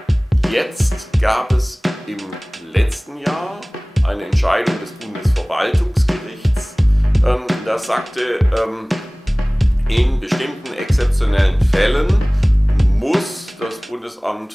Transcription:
0.09 kick, closed hi-hat
0.32 kick
0.43 snare, closed hi-hat
0.80 kick, closed hi-hat
1.14 kick, closed hi-hat
1.50 kick, closed hi-hat
1.84 snare, closed hi-hat
2.19 closed hi-hat
2.42 closed hi-hat
2.53 closed hi-hat
2.76 kick
2.92 closed hi-hat
3.26 snare, closed hi-hat
3.62 closed hi-hat
3.96 kick, closed hi-hat
4.33 kick, closed hi-hat
4.66 snare, closed hi-hat
5.01 closed hi-hat
5.25 kick
5.36 closed hi-hat
5.74 kick, closed hi-hat
5.97 kick
6.08 snare, closed hi-hat
6.45 kick, closed hi-hat
6.78 G#1, kick, closed hi-hat
7.15 kick, closed hi-hat
7.49 snare, closed hi-hat
7.83 closed hi-hat
8.06 closed hi-hat
8.18 closed hi-hat
8.41 kick
8.57 closed hi-hat
8.91 snare, closed hi-hat
9.26 D1, closed hi-hat
9.61 D#1, kick, closed hi-hat
9.97 D#1, kick, closed hi-hat
10.31 snare, closed hi-hat
10.66 closed hi-hat
10.89 F#1, kick, closed hi-hat
11.00 closed hi-hat
11.38 F#1, kick, closed hi-hat
11.61 kick
11.73 D#1, snare, closed hi-hat
12.09 G1, kick, closed hi-hat
12.43 G#1, kick, closed hi-hat
12.79 kick, closed hi-hat
13.13 snare, closed hi-hat
13.48 closed hi-hat
13.71 closed hi-hat
13.83 closed hi-hat

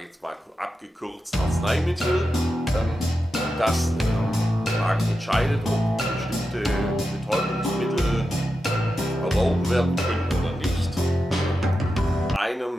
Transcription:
1.33 E1 E2 B2 E3, kick, closed hi-hat
1.67 E1 E2 B2, closed hi-hat
2.00 E1 E2 B2, cross-stick, closed hi-hat
2.34 E2 B2 E3, closed hi-hat
2.67 E1 E2 B2, kick, closed hi-hat
3.00 E1 E2 B2, closed hi-hat
3.34 D2 E2 B2, cross-stick, closed hi-hat
3.67 E1 E2 B2 E3, closed hi-hat
4.00 A1 A2 E3 A3, kick, closed hi-hat
4.33 A1 A2 E3 A3, closed hi-hat
4.66 A1 A2 E3, cross-stick, closed hi-hat
5.00 A2 E3, closed hi-hat
5.32 A1 A2 E3, kick, closed hi-hat
5.66 A1 A2 E3 A3, closed hi-hat
5.99 B1 A2 E3, cross-stick, closed hi-hat
6.32 A2 E3, closed hi-hat
6.65 C2 C3 E3 G3, kick, closed hi-hat
6.99 C2 C3 E3, closed hi-hat
7.32 C2 C3 E3, cross-stick, closed hi-hat
7.65 C3 E3 G3, closed hi-hat
7.98 C2 C3 E3, kick, closed hi-hat
8.31 C2 C3 E3, closed hi-hat
8.65 A1 C3 E3, cross-stick, closed hi-hat
8.98 C2 C3 E3 G3, closed hi-hat
9.31 F1 F2 C3 F3, kick, closed hi-hat
9.64 F1 F2 C3 F3, closed hi-hat
9.97 F1 F2 C3, cross-stick, closed hi-hat
10.31 F2 C3, kick, closed hi-hat
10.64 F1 F2 C3, kick, closed hi-hat
10.97 F1 F2 C3 F3, closed hi-hat
11.30 F1 F2 C3, snare
11.63 F2 C3, mid tom
11.80 floor tom
11.96 E1 E2 B2 E3 G3 B3 E4, kick, open hi-hat
12.29 E1 E3 G3 B3 E4, kick

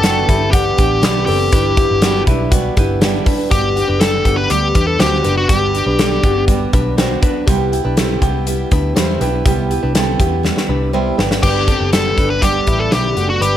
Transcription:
Already playing: F#1 A4
0.03 E3 B3 D4 F#4 G4, snare, closed hi-hat
0.29 G1 G3 B3 D4 E4 G4, kick, closed hi-hat
0.51 E3 B3 D4 G4 F#5, kick, closed hi-hat
0.77 A1 B3 D4 G4, kick, closed hi-hat
1.02 B1 E3 B3 D4 G4, snare, closed hi-hat
1.26 F#1 C4 G4 A4, open hi-hat
1.52 G1 G3 D4 E4 B4, kick, closed hi-hat
1.77 B3 D4 E4 G4 B4, kick, closed hi-hat
1.91 G1
2.02 G3 B3 D4 E4 F#4 B4, snare, closed hi-hat
2.27 B1 G3 D4 E4 B4, kick, closed hi-hat
2.51 G3 B3 D4 E4 F#4 B4, kick, closed hi-hat
2.77 G1 B3 D4 E4 G4 B4, kick, closed hi-hat
3.01 G3 B3 D4 E4 G4 B4, snare, closed hi-hat
3.26 D4 B4, kick, open hi-hat
3.50 G1 G3 B3 F#4 G4, kick, closed hi-hat
3.54 D4
3.76 B3 D4 F#4, closed hi-hat
3.88 F#1 D4 B4
3.99 G3 B3 D4 F#4 A4, snare, closed hi-hat
4.25 G1 B3 D4 F#4 G4, kick, closed hi-hat
4.37 B4
4.50 D2 G3 B3 D4 G4, closed hi-hat
4.75 E2 D4 B4, kick, closed hi-hat
4.87 A4
4.99 D2 G3 B3 D4 F#4 G4 C5, snare, closed hi-hat
5.24 F#1 B3 D4 F#4 B4, closed hi-hat
5.37 F#4
5.48 G1 G3 B3 D4 F#4 G4, kick, closed hi-hat
5.74 B3 D4 F#4, closed hi-hat
5.86 B1 D4 B4
5.99 G3 B3 D4 F#4 A4, snare, closed hi-hat
6.24 G1 B3 D4 F#4 G4, kick, closed hi-hat
6.48 G3 B3 D4 F#4, kick, closed hi-hat
6.73 B1 D4 B4, kick, closed hi-hat
6.98 G3 B3 D4 F#4 C5, snare, closed hi-hat
7.22 B3 D4 F#4 B4, kick, closed hi-hat
7.47 C2 C3 G3 B3 E4 G4, kick, closed hi-hat
7.72 B3 E4 G4, closed hi-hat
7.85 B1 D4 B4
7.97 C3 G3 B3 C4 E4 G4 A4, snare, closed hi-hat
8.21 C2 B3 E4 G4, kick, closed hi-hat
8.46 G3 B3 E4 G4, closed hi-hat
8.71 D2 D4 B4, kick, closed hi-hat
8.96 E2 C3 G3 B3 E4 G4 C5, snare, closed hi-hat
9.21 B1 B3 D4 E4 G4 B4, closed hi-hat
9.46 C2 C3 G3 B3 E4 G4, kick, closed hi-hat
9.71 B3 E4 G4, closed hi-hat
9.83 C2 D4 B4
9.95 C3 G3 B3 C4 E4 G4 A4, snare, closed hi-hat
10.20 E2 B3 E4 G4, kick, closed hi-hat
10.43 G3 B3 E4 G4, snare
10.57 snare
10.69 C2 D4 B4
10.93 C3 G3 B3 E4 G4 C5
11.18 G1 B3 D4 G4 B4, snare
11.31 snare
11.43 G1 G2 D3 G3 B3 D4 G4 B4, kick, crash
11.68 G3 B3 C4 D4 A4, kick, closed hi-hat
11.80 F#1
11.93 D3 G3 B3 D4 G4 A4, snare, closed hi-hat
12.17 G1 G3 B3 D4 B4, kick, closed hi-hat
12.30 B4
12.42 G2 D3 G3 B3 D4 G4, kick, closed hi-hat
12.67 A1 G3 E4, kick, closed hi-hat
12.79 A4
12.92 B1 D3 G3 B3 D4 G4, snare, closed hi-hat
13.17 F#1 A3 F#4, closed hi-hat
13.30 F#4
13.40 G1 G2 D3 G3 B3 D4 G4 B4, closed hi-hat

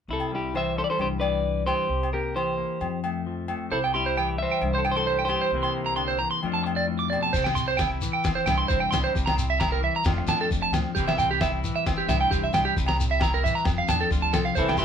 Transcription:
0.08 C2 C3 E4
0.13 A4
0.20 low agogo
0.32 G3 E4 G4
0.54 E3 C5 E5, low agogo
0.76 G3 A4 C5
0.84 D5
0.90 A4 C5
0.98 C2 G2 G4 C5, low agogo
1.20 E3 B4 D5, low agogo
1.66 E3 G4 C5, low agogo
1.89 C2 C3
2.03 low agogo
2.13 A#3 G4 A#4
2.35 E3 G4 C5, low agogo
2.57 A#3
2.81 F2, low agogo
3.04 A3, low agogo
3.27 F3
3.48 A3, low agogo
3.70 C2 C3 E4 A4 C5
3.84 G5, low agogo
3.94 G3 E4 G4 C6
4.06 C5
4.17 E3 G5, low agogo
4.38 G3 E5
4.42 C5
4.51 G5
4.61 C2 G2, low agogo
4.74 C5
4.78 A4
4.85 E3 G5, low agogo
4.91 C5
4.96 A4 C6
5.07 G3 C5
5.19 G5
5.25 C5, low agogo
5.29 E3 G4 C6
5.41 C5
5.51 C2 C3 E3 A#3 C4
5.56 E4
5.63 C6, low agogo
5.76 A#3
5.86 A#5
5.96 D3 C6, low agogo
6.08 C5
6.19 E3 A#5
6.31 C6
6.42 F2 F3 A3 D4 F4, low agogo
6.54 A5
6.64 A3, muted clean electric guitar stroke, low agogo
6.76 D5
6.87 A2
6.99 D6
7.10 B2 D5, low agogo
7.23 A5
7.33 C2 C3 C5, kick, crash, shekere
7.44 G5, snare, low agogo
7.55 C6, shekere
7.68 C5
7.77 E4 G5, kick, snare, low agogo, shekere
8.02 E3, shekere
8.13 G5
8.24 C4, kick, snare, low agogo, shekere
8.35 C5
8.46 C2 G2 E4 G5, snare, low agogo, shekere
8.58 C6
8.68 C2 C4 C5, kick, shekere
8.80 G5
8.91 C2 G3 C6, snare, low agogo, shekere
9.04 C5
9.13 C2 C3, kick, shekere
9.26 A#5, snare, low agogo
9.37 C4, shekere
9.50 E5
9.60 E4 A#5, kick, snare, low agogo, shekere
9.72 A#4
9.81 E3 E5
9.96 A#5
10.04 F2 F3 A3 D4 F4, kick, snare, low agogo, shekere
10.18 muted clean electric guitar stroke
10.27 F2 D4 A5, snare, low agogo, shekere
10.41 A4
10.51 F2, muted clean electric guitar stroke, kick, shekere
10.62 A5
10.72 D2 F3, snare, low agogo, shekere
10.95 C2 C3 E3 G3 G4, kick, shekere
10.99 C4 E4
11.07 E5, snare, low agogo
11.18 C4 G5, shekere
11.31 G4
11.41 E4 E5, kick, snare, low agogo, shekere
11.64 E3, shekere
11.76 E5
11.86 C4, kick, snare, low agogo, shekere
11.98 G4
12.08 C2 G2 E4 E5, snare, low agogo, shekere
12.21 G5
12.31 C2 C4 G4, kick, shekere
12.44 E5
12.53 C2 G3 G5, snare, low agogo, shekere
12.65 G4
12.77 C2 C3, kick, shekere
12.86 A#5, snare, low agogo
13.00 shekere
13.11 E5, shekere
13.20 E4 A#5, kick, snare, low agogo, shekere
13.34 A#4
13.43 E3 E5, shekere
13.55 A#5, shekere
13.65 F2, kick, snare, low agogo, shekere
13.78 F5
13.88 E2 D4 A5, snare, low agogo, shekere
14.01 A4
14.11 D2 F4, kick, snare, shekere
14.22 A5
14.33 C2 F3 A4, snare, low agogo, shekere
14.45 F5, shekere
14.55 C2 C3 E3 G3 C4 E4 A4 C5, kick, shekere
14.61 muted clean electric guitar stroke
14.68 G5, snare, low agogo
14.78 E3 E4 G4 C6, shekere

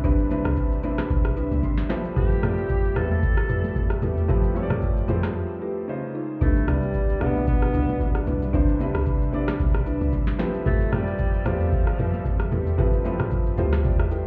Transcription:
Already playing: C3 D3 G3 C4 D4 E4 B4 E5
0.03 C2 C3 C4 D4 E4 B4, kick, shaker
0.19 shaker
0.30 C3 C4 D4 E4 B4, high conga, shaker
0.45 C2, cross-stick, shaker
0.57 kick, shaker
0.72 shaker
0.83 A1 D3 C4 D4 E4 B4, high conga, low conga, shaker
0.98 cross-stick, snare, high conga, shaker
1.10 B1, kick, shaker
1.25 cross-stick, shaker
1.36 D4 E4 B4, shaker
1.51 C2, high conga, shaker
1.63 C6, kick, low conga, shaker
1.78 snare, shaker
1.89 F3 G3 A3 C4 E4 G4 A4 B4 C5, snare, high conga, low conga, shaker
2.05 shaker
2.16 F2 E4 G4 A4 B4, kick, shaker
2.31 shaker
2.42 F2 F3 C4 E4 G4 A4 D5, cross-stick, high conga, shaker
2.58 shaker
2.69 kick, shaker
2.85 shaker
2.95 E2 C4 E4 F4 G4 A4 B4, cross-stick, high conga, low conga, shaker
3.11 A4, high conga, shaker
3.22 kick, shaker
3.37 cross-stick, shaker
3.49 F2 E4 G4 A4 B4, shaker
3.64 high conga, shaker
3.76 kick, low conga, shaker
3.90 cross-stick, shaker
4.02 E2 E4 G4 A4 B4, high conga, low conga, shaker
4.17 shaker
4.28 F2 F3 C4 E4 G4 A4 B4, kick, shaker
4.44 shaker
4.55 F3 C4 E4 G4 A4 C#5, high conga, shaker
4.63 D5
4.70 F2, cross-stick, shaker
4.82 kick, shaker
4.97 shaker
5.08 F2 F3 C4 E4 G4 G#4 A4 B4 C5, high conga, low conga, shaker
5.16 A4
5.23 cross-stick, snare, high conga, shaker
5.61 E4 G4 A4 B4
5.88 C#3 G#3 C#4 D#4 F4 C5
6.14 D#4 F4 C5
6.40 C2 C3 D3 G3 A3 D4 E4 B4 E5, kick, shaker
6.56 shaker
6.67 C2 C3 G3 D4 E4 B4, cross-stick, high conga, shaker
6.82 shaker
6.94 kick, shaker
7.09 shaker
7.20 B1 B2 G3 B3 D4 E4 B4 D5, cross-stick, high conga, low conga, shaker
7.36 high conga, shaker
7.47 B3, kick, shaker
7.62 cross-stick, shaker
7.74 C2 D4 E4 B4, shaker
7.89 high conga, shaker
8.00 kick, low conga, shaker
8.15 cross-stick, shaker
8.27 B1 D4 E4 B4, high conga, low conga, shaker
8.42 shaker
8.53 C2 C3 G3 D4 E4 B4 C5, kick, shaker
8.68 shaker
8.79 C3 G3 D4 E4 B4, high conga, shaker
8.95 C2, cross-stick, shaker
9.06 kick, shaker
9.22 shaker
9.33 A1 G3 C4 D4 E4 B4 D5, high conga, low conga, shaker
9.48 cross-stick, snare, high conga, shaker
9.60 B1, kick, shaker
9.74 cross-stick, shaker
9.86 D4 E4 B4, shaker
10.01 C2, high conga, shaker
10.13 kick, low conga, shaker
10.27 snare, shaker
10.39 F3 G3 C4 E4 G4 A4 B4, snare, high conga, low conga, shaker
10.54 shaker
10.66 F2 A3 E4 G4 A4 B4, kick, shaker
10.81 shaker
10.92 F2 F3 G3 C4 E4 G4 A4 D5, cross-stick, high conga, shaker
11.07 shaker
11.19 kick, shaker
11.34 shaker
11.45 E2 F3 C4 E4 F4 G4 A4 B4 D5, cross-stick, high conga, low conga, shaker
11.60 high conga, shaker
11.72 kick, shaker
11.87 cross-stick, shaker
11.99 F2 E4 G4 A4 B4, shaker
12.13 high conga, shaker
12.25 kick, low conga, shaker
12.40 cross-stick, shaker
12.52 E2 E4 G4 A4 B4, high conga, low conga, shaker
12.67 shaker
12.78 F2 F3 C4 E4 G4 A4 B4, kick, shaker
12.93 shaker
13.04 F3 C4 E4 G4 A4 B4, high conga, shaker
13.19 F2, cross-stick, shaker
13.31 kick, shaker
13.46 shaker
13.57 D2 C4 E4 F4 G4 A4 B4 C5, high conga, low conga, shaker
13.73 cross-stick, snare, high conga, shaker
13.84 E2 D5, kick, shaker
13.99 E5, cross-stick, shaker
14.11 E4 G4 A4 B4 G5, shaker

